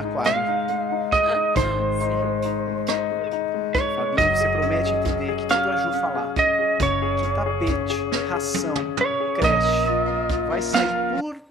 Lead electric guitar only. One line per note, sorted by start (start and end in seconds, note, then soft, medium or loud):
0.00 0.26 D#5 medium
0.26 1.16 F5 medium
1.13 1.57 D#5 medium
1.57 3.27 C5 medium
3.75 4.15 C#5 medium
4.18 5.45 D#5 medium
5.51 6.33 F5 medium
6.39 6.82 D#5 medium
6.83 8.52 C#5 medium
9.01 9.44 C#5 medium
9.44 10.78 D#5 medium
10.74 11.22 F5 medium